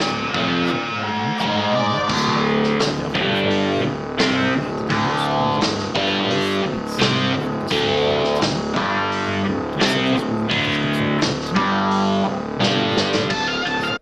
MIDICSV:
0, 0, Header, 1, 5, 480
1, 0, Start_track
1, 0, Tempo, 701754
1, 1437, Time_signature, 4, 2, 24, 8
1, 9560, End_track
2, 0, Start_track
2, 0, Title_t, "Lead electric guitar"
2, 0, Program_c, 0, 29
2, 0, Note_on_c, 0, 74, 72
2, 0, Note_on_c, 0, 77, 70
2, 221, Note_off_c, 0, 74, 0
2, 229, Note_off_c, 0, 77, 0
2, 242, Note_on_c, 0, 74, 67
2, 246, Note_on_c, 0, 77, 70
2, 460, Note_off_c, 0, 74, 0
2, 468, Note_on_c, 0, 74, 61
2, 472, Note_off_c, 0, 77, 0
2, 481, Note_on_c, 0, 77, 74
2, 696, Note_off_c, 0, 74, 0
2, 710, Note_on_c, 0, 66, 72
2, 712, Note_off_c, 0, 77, 0
2, 712, Note_on_c, 0, 74, 76
2, 937, Note_off_c, 0, 66, 0
2, 946, Note_off_c, 0, 74, 0
2, 956, Note_on_c, 0, 66, 65
2, 962, Note_on_c, 0, 74, 74
2, 1180, Note_off_c, 0, 66, 0
2, 1189, Note_off_c, 0, 74, 0
2, 1198, Note_on_c, 0, 74, 86
2, 1430, Note_off_c, 0, 74, 0
2, 9097, Note_on_c, 0, 81, 83
2, 9218, Note_on_c, 0, 77, 73
2, 9222, Note_off_c, 0, 81, 0
2, 9339, Note_on_c, 0, 81, 77
2, 9343, Note_off_c, 0, 77, 0
2, 9462, Note_on_c, 0, 77, 70
2, 9464, Note_off_c, 0, 81, 0
2, 9560, Note_off_c, 0, 77, 0
2, 9560, End_track
3, 0, Start_track
3, 0, Title_t, "Overdriven electric guitar"
3, 0, Program_c, 1, 29
3, 0, Note_on_c, 1, 38, 64
3, 192, Note_off_c, 1, 38, 0
3, 240, Note_on_c, 1, 41, 80
3, 249, Note_on_c, 1, 53, 83
3, 472, Note_off_c, 1, 41, 0
3, 477, Note_off_c, 1, 53, 0
3, 489, Note_on_c, 1, 38, 66
3, 676, Note_off_c, 1, 38, 0
3, 959, Note_on_c, 1, 44, 86
3, 964, Note_on_c, 1, 56, 87
3, 1425, Note_off_c, 1, 44, 0
3, 1428, Note_on_c, 1, 38, 92
3, 1433, Note_off_c, 1, 56, 0
3, 1436, Note_on_c, 1, 50, 96
3, 1904, Note_off_c, 1, 38, 0
3, 1908, Note_off_c, 1, 50, 0
3, 1918, Note_on_c, 1, 38, 71
3, 2109, Note_off_c, 1, 38, 0
3, 2149, Note_on_c, 1, 43, 95
3, 2155, Note_on_c, 1, 55, 87
3, 2621, Note_off_c, 1, 43, 0
3, 2624, Note_on_c, 1, 38, 66
3, 2626, Note_off_c, 1, 55, 0
3, 2821, Note_off_c, 1, 38, 0
3, 2861, Note_on_c, 1, 48, 92
3, 2866, Note_on_c, 1, 60, 101
3, 3099, Note_off_c, 1, 48, 0
3, 3101, Note_off_c, 1, 60, 0
3, 3119, Note_on_c, 1, 38, 73
3, 3307, Note_off_c, 1, 38, 0
3, 3345, Note_on_c, 1, 38, 89
3, 3354, Note_on_c, 1, 50, 112
3, 3820, Note_off_c, 1, 38, 0
3, 3824, Note_off_c, 1, 50, 0
3, 3835, Note_on_c, 1, 38, 71
3, 4024, Note_off_c, 1, 38, 0
3, 4066, Note_on_c, 1, 43, 92
3, 4071, Note_on_c, 1, 55, 105
3, 4540, Note_off_c, 1, 43, 0
3, 4542, Note_off_c, 1, 55, 0
3, 4543, Note_on_c, 1, 38, 64
3, 4737, Note_off_c, 1, 38, 0
3, 4779, Note_on_c, 1, 48, 101
3, 4785, Note_on_c, 1, 60, 101
3, 5016, Note_off_c, 1, 48, 0
3, 5019, Note_off_c, 1, 60, 0
3, 5025, Note_on_c, 1, 38, 70
3, 5218, Note_off_c, 1, 38, 0
3, 5271, Note_on_c, 1, 38, 105
3, 5278, Note_on_c, 1, 50, 109
3, 5741, Note_off_c, 1, 38, 0
3, 5745, Note_off_c, 1, 50, 0
3, 5754, Note_on_c, 1, 38, 75
3, 5942, Note_off_c, 1, 38, 0
3, 5999, Note_on_c, 1, 43, 91
3, 5999, Note_on_c, 1, 55, 111
3, 6465, Note_off_c, 1, 43, 0
3, 6465, Note_off_c, 1, 55, 0
3, 6473, Note_on_c, 1, 38, 63
3, 6662, Note_off_c, 1, 38, 0
3, 6698, Note_on_c, 1, 48, 91
3, 6711, Note_on_c, 1, 60, 101
3, 6935, Note_off_c, 1, 48, 0
3, 6939, Note_on_c, 1, 38, 73
3, 6942, Note_off_c, 1, 60, 0
3, 7135, Note_off_c, 1, 38, 0
3, 7177, Note_on_c, 1, 38, 89
3, 7183, Note_on_c, 1, 50, 95
3, 7656, Note_off_c, 1, 38, 0
3, 7659, Note_off_c, 1, 50, 0
3, 7664, Note_on_c, 1, 38, 70
3, 7859, Note_off_c, 1, 38, 0
3, 7898, Note_on_c, 1, 43, 88
3, 7906, Note_on_c, 1, 55, 96
3, 8378, Note_off_c, 1, 43, 0
3, 8382, Note_off_c, 1, 55, 0
3, 8385, Note_on_c, 1, 38, 64
3, 8581, Note_off_c, 1, 38, 0
3, 8618, Note_on_c, 1, 43, 95
3, 8622, Note_on_c, 1, 55, 99
3, 9100, Note_off_c, 1, 43, 0
3, 9102, Note_off_c, 1, 55, 0
3, 9560, End_track
4, 0, Start_track
4, 0, Title_t, "Fingered electric bass"
4, 0, Program_c, 2, 33
4, 4, Note_on_c, 2, 26, 73
4, 225, Note_off_c, 2, 26, 0
4, 231, Note_on_c, 2, 29, 87
4, 458, Note_off_c, 2, 29, 0
4, 1432, Note_on_c, 2, 26, 96
4, 1886, Note_off_c, 2, 26, 0
4, 1917, Note_on_c, 2, 26, 77
4, 2139, Note_off_c, 2, 26, 0
4, 2159, Note_on_c, 2, 31, 87
4, 2608, Note_off_c, 2, 31, 0
4, 2630, Note_on_c, 2, 26, 72
4, 2855, Note_off_c, 2, 26, 0
4, 2871, Note_on_c, 2, 36, 97
4, 3095, Note_off_c, 2, 36, 0
4, 3121, Note_on_c, 2, 26, 74
4, 3340, Note_off_c, 2, 26, 0
4, 3356, Note_on_c, 2, 26, 88
4, 3805, Note_off_c, 2, 26, 0
4, 3832, Note_on_c, 2, 26, 78
4, 4054, Note_off_c, 2, 26, 0
4, 4072, Note_on_c, 2, 31, 92
4, 4522, Note_off_c, 2, 31, 0
4, 4547, Note_on_c, 2, 26, 74
4, 4771, Note_off_c, 2, 26, 0
4, 4793, Note_on_c, 2, 36, 101
4, 5013, Note_off_c, 2, 36, 0
4, 5037, Note_on_c, 2, 26, 74
4, 5256, Note_off_c, 2, 26, 0
4, 5276, Note_on_c, 2, 26, 89
4, 5724, Note_off_c, 2, 26, 0
4, 5763, Note_on_c, 2, 26, 72
4, 5978, Note_off_c, 2, 26, 0
4, 5995, Note_on_c, 2, 31, 93
4, 6443, Note_off_c, 2, 31, 0
4, 6482, Note_on_c, 2, 26, 75
4, 6698, Note_off_c, 2, 26, 0
4, 6710, Note_on_c, 2, 36, 99
4, 6932, Note_off_c, 2, 36, 0
4, 6962, Note_on_c, 2, 26, 68
4, 7178, Note_off_c, 2, 26, 0
4, 7190, Note_on_c, 2, 26, 90
4, 7642, Note_off_c, 2, 26, 0
4, 7671, Note_on_c, 2, 26, 78
4, 7894, Note_off_c, 2, 26, 0
4, 7910, Note_on_c, 2, 31, 93
4, 8363, Note_off_c, 2, 31, 0
4, 8390, Note_on_c, 2, 26, 71
4, 8614, Note_off_c, 2, 26, 0
4, 8642, Note_on_c, 2, 31, 96
4, 9092, Note_off_c, 2, 31, 0
4, 9105, Note_on_c, 2, 26, 90
4, 9273, Note_off_c, 2, 26, 0
4, 9347, Note_on_c, 2, 26, 80
4, 9515, Note_off_c, 2, 26, 0
4, 9560, End_track
5, 0, Start_track
5, 0, Title_t, "Drums"
5, 1, Note_on_c, 9, 38, 95
5, 69, Note_off_c, 9, 38, 0
5, 235, Note_on_c, 9, 36, 105
5, 304, Note_off_c, 9, 36, 0
5, 1431, Note_on_c, 9, 49, 108
5, 1435, Note_on_c, 9, 36, 93
5, 1499, Note_off_c, 9, 49, 0
5, 1503, Note_off_c, 9, 36, 0
5, 1802, Note_on_c, 9, 38, 31
5, 1870, Note_off_c, 9, 38, 0
5, 1912, Note_on_c, 9, 46, 53
5, 1918, Note_on_c, 9, 38, 105
5, 1980, Note_off_c, 9, 46, 0
5, 1987, Note_off_c, 9, 38, 0
5, 2156, Note_on_c, 9, 36, 109
5, 2224, Note_off_c, 9, 36, 0
5, 2397, Note_on_c, 9, 46, 51
5, 2466, Note_off_c, 9, 46, 0
5, 2866, Note_on_c, 9, 46, 59
5, 2872, Note_on_c, 9, 38, 106
5, 2934, Note_off_c, 9, 46, 0
5, 2940, Note_off_c, 9, 38, 0
5, 3353, Note_on_c, 9, 36, 106
5, 3354, Note_on_c, 9, 46, 52
5, 3422, Note_off_c, 9, 36, 0
5, 3422, Note_off_c, 9, 46, 0
5, 3838, Note_on_c, 9, 46, 54
5, 3844, Note_on_c, 9, 38, 100
5, 3907, Note_off_c, 9, 46, 0
5, 3913, Note_off_c, 9, 38, 0
5, 3960, Note_on_c, 9, 38, 30
5, 4028, Note_off_c, 9, 38, 0
5, 4073, Note_on_c, 9, 36, 108
5, 4141, Note_off_c, 9, 36, 0
5, 4312, Note_on_c, 9, 46, 53
5, 4381, Note_off_c, 9, 46, 0
5, 4792, Note_on_c, 9, 46, 50
5, 4798, Note_on_c, 9, 38, 106
5, 4860, Note_off_c, 9, 46, 0
5, 4866, Note_off_c, 9, 38, 0
5, 5273, Note_on_c, 9, 36, 101
5, 5276, Note_on_c, 9, 46, 54
5, 5342, Note_off_c, 9, 36, 0
5, 5344, Note_off_c, 9, 46, 0
5, 5637, Note_on_c, 9, 38, 28
5, 5705, Note_off_c, 9, 38, 0
5, 5755, Note_on_c, 9, 46, 53
5, 5761, Note_on_c, 9, 38, 101
5, 5823, Note_off_c, 9, 46, 0
5, 5829, Note_off_c, 9, 38, 0
5, 5993, Note_on_c, 9, 36, 106
5, 6062, Note_off_c, 9, 36, 0
5, 6237, Note_on_c, 9, 46, 48
5, 6305, Note_off_c, 9, 46, 0
5, 6706, Note_on_c, 9, 46, 54
5, 6712, Note_on_c, 9, 38, 110
5, 6774, Note_off_c, 9, 46, 0
5, 6781, Note_off_c, 9, 38, 0
5, 7191, Note_on_c, 9, 36, 94
5, 7196, Note_on_c, 9, 46, 52
5, 7259, Note_off_c, 9, 36, 0
5, 7265, Note_off_c, 9, 46, 0
5, 7669, Note_on_c, 9, 46, 54
5, 7675, Note_on_c, 9, 38, 106
5, 7737, Note_off_c, 9, 46, 0
5, 7743, Note_off_c, 9, 38, 0
5, 7803, Note_on_c, 9, 38, 30
5, 7871, Note_off_c, 9, 38, 0
5, 7909, Note_on_c, 9, 36, 107
5, 7977, Note_off_c, 9, 36, 0
5, 8147, Note_on_c, 9, 46, 54
5, 8215, Note_off_c, 9, 46, 0
5, 8639, Note_on_c, 9, 38, 60
5, 8707, Note_off_c, 9, 38, 0
5, 8871, Note_on_c, 9, 38, 82
5, 8939, Note_off_c, 9, 38, 0
5, 8987, Note_on_c, 9, 38, 83
5, 9055, Note_off_c, 9, 38, 0
5, 9097, Note_on_c, 9, 49, 104
5, 9102, Note_on_c, 9, 36, 100
5, 9165, Note_off_c, 9, 49, 0
5, 9170, Note_off_c, 9, 36, 0
5, 9347, Note_on_c, 9, 51, 64
5, 9416, Note_off_c, 9, 51, 0
5, 9560, End_track
0, 0, End_of_file